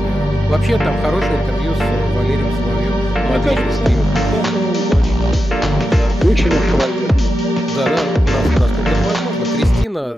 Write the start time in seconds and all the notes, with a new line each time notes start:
Already playing: G1 F3 G3 A#3 G4 A#4 D5
0.80 A#3 D4 F4 A4
1.22 A#3 D4 F4 A4
1.80 A#3 D4 F4 A4
3.15 A#3 D4 F4 A4
3.57 A#3 D4 F4 A4
3.86 G1 F3 G3 A#3 G4, kick, open hi-hat
4.04 open hi-hat
4.15 A#3 D4 F4 A4, snare, open hi-hat
4.45 clap, open hi-hat
4.63 open hi-hat
4.74 open hi-hat
4.92 A#1, kick, open hi-hat
5.04 open hi-hat
5.22 open hi-hat
5.33 kick, open hi-hat
5.51 A#3 D4 F4 A4
5.62 G1, clap, open hi-hat
5.81 snare, open hi-hat
5.92 A#3 D4 F4 A4, kick, open hi-hat
6.10 open hi-hat
6.21 kick, open hi-hat
6.39 A#1, open hi-hat
6.51 G1 A#3 D4 F4 A4, open hi-hat
6.69 snare, open hi-hat
6.72 open hi-hat
6.74 open hi-hat
6.77 clap, open hi-hat
6.80 open hi-hat
6.85 open hi-hat
6.89 open hi-hat
6.93 open hi-hat
6.98 open hi-hat
7.09 kick
7.18 open hi-hat
7.27 open hi-hat
7.39 open hi-hat
7.56 snare, open hi-hat
7.68 open hi-hat
7.86 A#3 D4 F4 A4, snare
7.98 clap, open hi-hat
8.15 kick
8.27 G1 A#3 D4 F4 A4, open hi-hat
8.45 D2, open hi-hat
8.56 G1, kick, open hi-hat
8.74 open hi-hat
8.86 A#3 D4 F4 A4, snare, open hi-hat
8.95 open hi-hat
9.04 open hi-hat
9.10 open hi-hat
9.15 clap
9.33 open hi-hat
9.45 open hi-hat
9.62 A#1, kick
9.70 open hi-hat
9.74 open hi-hat
9.80 open hi-hat